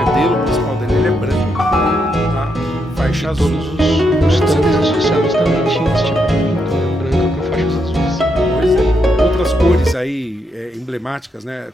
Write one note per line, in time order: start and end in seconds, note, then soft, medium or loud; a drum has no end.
0.06 0.28 B2 medium
0.06 0.46 B2 loud
0.06 0.28 F#3 medium
0.06 0.28 A3 medium
0.06 0.28 D#4 medium
0.06 0.28 F#4 medium
0.06 1.26 A4 medium
0.06 1.27 F#5 loud
0.32 0.56 D#3 medium
0.32 0.57 A3 medium
0.32 0.57 C#4 medium
0.46 0.88 A2 medium
0.46 0.59 B2 medium
0.46 0.59 F#3 medium
0.46 0.59 A3 medium
0.46 0.59 D#4 medium
0.46 0.59 F#4 medium
0.88 1.29 G#2 medium
0.88 1.11 B2 medium
0.88 1.13 D#3 soft
0.88 1.11 F#3 medium
0.88 1.11 A3 medium
0.88 1.13 A3 soft
0.88 1.13 C#4 medium
0.88 1.11 D#4 medium
0.88 1.11 F#4 medium
1.30 1.71 F#2 medium
1.30 1.42 B2 medium
1.30 1.42 F#3 medium
1.30 1.42 A3 medium
1.30 1.42 D#4 medium
1.30 1.42 F#4 medium
1.55 1.71 F#5 loud
1.55 1.59 C#6 medium
1.59 1.72 D6 loud
1.71 2.12 E2 medium
1.71 1.94 E3 medium
1.71 2.02 F#3 medium
1.71 2.03 G#3 medium
1.71 1.94 B3 medium
1.71 2.03 D#4 medium
1.71 1.94 D#4 medium
1.71 1.95 G#4 medium
1.71 1.84 G#5 loud
1.71 1.85 E6 loud
1.86 3.06 G#5 medium
1.86 3.06 E6 loud
2.13 2.54 A1 medium
2.13 2.25 E3 medium
2.13 2.25 B3 medium
2.13 2.25 D#4 loud
2.13 2.25 G#4 medium
2.55 2.95 B1 medium
2.55 2.77 E3 medium
2.55 2.77 B3 medium
2.55 2.77 D#4 medium
2.55 2.77 G#4 medium
2.97 3.37 C#2 medium
2.97 3.08 E3 medium
2.97 3.08 B3 medium
2.97 3.08 D#4 medium
2.97 3.09 G#4 medium
3.38 3.78 E2 medium
3.38 3.60 E3 medium
3.38 3.60 B3 medium
3.38 3.60 D#4 medium
3.38 3.61 G#4 medium
3.79 4.19 F2 medium
3.79 3.91 E3 medium
3.79 3.91 B3 medium
3.79 3.90 D#4 medium
3.79 3.91 D#4 medium
3.79 3.92 G#4 medium
3.90 4.04 E4 medium
3.99 4.10 F#4 loud
4.12 4.20 D#4 medium
4.21 4.61 F#2 medium
4.21 4.43 E3 medium
4.21 4.43 B3 medium
4.21 4.43 D#4 medium
4.21 4.33 E4 medium
4.21 4.43 G#4 medium
4.33 4.46 F#4 medium
4.41 4.52 G#4 medium
4.52 4.61 A4 medium
4.62 5.03 G#2 medium
4.62 4.74 E3 medium
4.62 4.74 B3 medium
4.62 4.74 D#4 medium
4.62 4.74 G#4 medium
4.62 4.75 G#4 medium
4.74 4.88 B3 medium
4.82 4.94 D#4 loud
4.88 5.02 A3 medium
4.88 5.02 C#4 medium
4.88 5.02 E4 medium
4.88 5.02 G#4 medium
4.88 5.02 A4 medium
4.94 5.02 F#4 medium
5.04 5.29 A2 medium
5.04 5.26 C#3 medium
5.04 5.26 E3 medium
5.04 5.26 A3 medium
5.04 5.26 C#4 medium
5.04 5.14 G#4 medium
5.04 5.26 G#4 medium
5.15 5.24 A4 medium
5.24 5.34 C#5 medium
5.31 5.43 D#5 medium
5.31 muted upright bass stroke soft
5.45 5.85 B2 medium
5.45 5.57 C#3 medium
5.45 5.57 E3 medium
5.45 5.57 A3 medium
5.45 5.57 C#4 medium
5.45 5.57 G#4 medium
5.45 5.58 C#5 medium
5.56 5.70 E4 medium
5.66 5.75 G#4 medium
5.75 5.84 B4 medium
5.86 6.27 A2 medium
5.86 6.09 C#3 soft
5.86 6.09 E3 medium
5.86 6.09 A3 medium
5.86 6.09 C#4 medium
5.86 6.09 G#4 medium
5.86 5.95 C#5 medium
5.95 6.10 D#5 medium
6.04 6.16 C#5 loud
6.16 7.18 D#5 medium
6.28 6.68 G#2 medium
6.28 6.40 C#3 medium
6.28 6.40 E3 medium
6.28 6.40 A3 medium
6.28 6.40 C#4 medium
6.28 6.40 G#4 loud
6.55 6.68 A#3 medium
6.55 6.68 C#4 medium
6.55 6.68 E4 medium
6.55 6.69 F#4 medium
6.55 6.69 A#4 medium
6.69 7.10 F#2 medium
6.69 6.92 C#3 medium
6.69 6.92 E3 medium
6.69 6.92 A#3 medium
6.69 6.93 C#4 medium
6.69 6.93 F#4 medium
7.11 7.52 E2 medium
7.11 7.23 C#3 medium
7.11 7.23 E3 medium
7.11 7.23 A#3 medium
7.11 7.24 C#4 medium
7.11 7.24 F#4 medium
7.38 7.91 A#3 medium
7.38 7.91 C#4 medium
7.38 7.91 E4 medium
7.38 7.92 F#4 medium
7.38 7.92 A#4 medium
7.52 7.93 D#2 medium
7.52 7.75 C#3 medium
7.52 7.75 E3 medium
7.52 7.75 A#3 medium
7.52 7.76 C#4 medium
7.52 7.76 F#4 medium
7.94 8.34 C#2 medium
7.94 8.06 C#3 medium
7.94 8.06 E3 medium
7.94 8.06 A#3 medium
7.94 8.06 C#4 medium
7.94 8.06 F#4 loud
8.20 8.36 E5 loud
8.35 8.76 B1 medium
8.35 8.58 B2 medium
8.35 8.58 F#3 medium
8.35 8.58 A3 medium
8.35 8.58 D#4 medium
8.35 8.58 F#4 medium
8.35 8.62 D#5 loud
8.62 8.78 F#4 medium
8.77 9.17 A1 medium
8.77 8.89 B2 medium
8.77 8.89 F#3 medium
8.77 8.89 A3 medium
8.77 8.89 D#4 medium
8.77 8.89 F#4 medium
8.77 9.04 A4 medium
9.04 9.17 A3 medium
9.04 9.17 B3 medium
9.04 9.17 D#4 medium
9.04 9.17 F#4 medium
9.04 9.18 A4 medium
9.04 9.18 C#5 loud
9.19 9.59 B1 medium
9.19 9.41 B2 medium
9.19 9.41 F#3 medium
9.19 9.41 A3 medium
9.19 9.41 D#4 medium
9.19 9.41 F#4 medium
9.19 9.45 D#5 loud
9.45 9.59 C#5 loud
9.60 9.96 D#2 medium
9.60 9.72 B2 medium
9.60 9.72 F#3 medium
9.60 9.72 A3 medium
9.60 9.72 D#4 medium
9.60 9.72 F#4 medium
9.60 9.86 B4 medium
9.87 9.96 A#4 loud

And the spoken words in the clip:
modelo principal dele, ele é branco com a faixa E azul. todos os Mustangs associados também tinham esse tipo de pintura, branca com faixas azuis. Pois é. Outras cores aí é, emblemáticas, né?